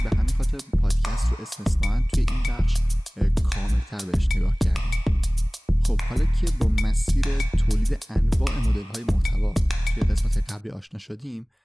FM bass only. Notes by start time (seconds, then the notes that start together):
0.12 D#1
0.73 D#1
1.21 A#1
1.66 D#1
2.13 D#1
2.59 D#1
3.21 D#1
3.68 A#1
4.14 D#1
4.61 D#1
5.07 D#1
5.69 D#1
6.16 D#1
6.61 D#1
7.08 D#1
7.54 D#1
8.16 D#1
8.63 A#1
9.08 D#1
9.56 D#1
10.01 D#1